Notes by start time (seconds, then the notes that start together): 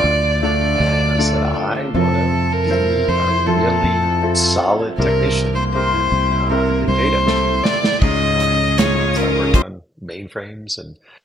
Already playing: A2 D3 A3 D4 F4 A4 C5 D5
0.03 D2 A4
0.23 F4
0.42 D3 A3 D4 F4 A4 D5
0.61 D4
0.80 D2 A4
0.99 D4
1.18 A3 D4 F4 A4
1.37 F4
1.56 A4
1.75 F4
1.94 F2 C3 F3 C4 E4 F4 A4
2.14 C4
2.32 A4
2.52 C4 A#4
2.70 C4 E4 F4 C5
2.90 E4
3.08 F2 A4 C5
3.28 E4
3.46 F3 C4 E4 F4 A4
3.65 C4
3.84 F2 A4
4.03 C4
4.22 C4 E4 F4 A4
4.41 E4
4.60 A4
4.79 E4
4.98 C2 G2 C3 C4 E4 G4 A#4
5.17 A#3
5.36 G4
5.55 A#3 C5
5.73 C4 E4 G4 A#4 C5
5.93 E4
6.12 C2 G4
6.31 E4
6.49 C3 C4 E4 G4 A#4
6.69 A#3
6.88 C2 G4 C5
7.07 A#3
7.25 C4 E4 G4 A4, snare
7.45 E4
7.63 G4 D5, snare
7.83 E4, snare
8.01 C#2 G#2 C#3 C#4 D#4 F4 G#4 D#5 F5 D#6, kick, crash
8.40 C#4, closed hi-hat
8.78 C#4 D#4 F4 G#4 C#5, snare, closed hi-hat
9.16 C#4 D#4 F4 G#4 A#4, closed hi-hat
9.54 C#4 D#4 F4 G4 G#4 C5, kick, closed hi-hat